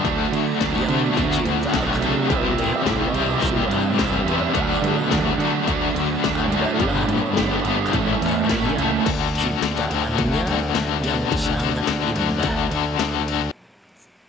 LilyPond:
<<
  \new Staff \with { instrumentName = "Overdriven electric guitar" } { \time 4/4 \key d \major \tempo 4 = 106 <d a d' fis'>4 <d a d' fis'>8 <d a d' fis'>8 <d a d' fis'>4 <d a d' fis'>8 <d a d' fis'>8 | <c e g c' g'>4 <c e g c' g'>8 <c e g c' g'>8 <c e g c' g'>4 <c e g c' g'>8 <c e g c' g'>8 | <d a d' fis'>4 <d a d' fis'>8 <d a d' fis'>8 <d a d' fis'>4 <d a d' fis'>8 <d a d' fis'>8 | <g, d g b d' g'>4 <g, d g b d' g'>8 <g, d g b d' g'>8 <a, e a cis' a'>4 <a, e a cis' a'>8 <a, e a cis' a'>8 |
<d d' fis' a'>8 <d d' fis' a'>8 <d d' fis' a'>8 <d d' fis' a'>8 <d d' fis' a'>8 <d d' fis' a'>8 <d d' fis' a'>8 <d d' fis' a'>8 | <d d' fis' a'>8 <d d' fis' a'>8 <d d' fis' a'>8 <d d' fis' a'>8 <d d' fis' a'>8 <d d' fis' a'>8 <d d' fis' a'>8 <d d' fis' a'>8 | }
  \new Staff \with { instrumentName = "Overdriven electric guitar" } { \clef bass \time 4/4 \key d \major <d fis a d'>4 <d fis a d'>8 <d fis a d'>8 <d fis a d'>4 <d fis a d'>8 <d fis a d'>8 | <c g c' e'>4 <c g c' e'>8 <c g c' e'>8 <c g c' e'>4 <c g c' e'>8 <c g c' e'>8 | <d fis a d'>4 <d fis a d'>8 <d fis a d'>8 <d fis a d'>4 <d fis a d'>8 <d fis a d'>8 | <g, d g b d'>4 <g, d g b d'>8 <g, d g b d'>8 <a, e a cis' e'>4 <a, e a cis' e'>8 <a, e a cis' e'>8 |
r1 | r1 | }
  \new Staff \with { instrumentName = "Picked electric bass" } { \clef bass \time 4/4 \key d \major d,8 d8 d,8 d8 d,8 d,8 b,,4 | c,4 c,8 c,8 c,8 g,8 c,8 e,8 | d,8 d8 d,8 d8 d,8 d,8 d,4 | g,,4 g,,8 g,,8 a,,8 e,8 a,,8 cis,8 |
d,4 d,8 d,8 d,8 d,8 d,4 | d,4 d,8 d,8 d,8 d,8 d,4 | }
  \new DrumStaff \with { instrumentName = "Drums" } \drummode { \time 4/4 <hh bd>8 hh8 <hh bd sn>8 hh8 <hh bd>8 hh16 sn16 <hh bd sn>8 hh8 | <hh bd>8 hh8 <hh bd sn>8 hh8 <hh bd>8 hh8 <hh bd sn>8 hh8 | <hh bd>8 hh8 <hh bd sn>8 hh8 <hh bd>8 hh8 <hh bd sn>8 hh8 | <hh bd>8 hh8 <hh bd sn>8 hh8 <hh bd>8 hh8 <hh bd sn>8 hh8 |
<cymc bd cymr>8 cymr8 <cymr sn>8 cymr8 <bd cymr>8 cymr8 <cymr sn>8 cymr8 | <bd cymr>8 cymr8 <cymr sn>8 cymr16 sn16 <bd cymr>8 cymr8 <cymr sn>8 cymr8 | }
>>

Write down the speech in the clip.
yang diciptakan oleh Allah Subhanahu wa taala adalah merupakan karya ciptaannya yang sangat indah.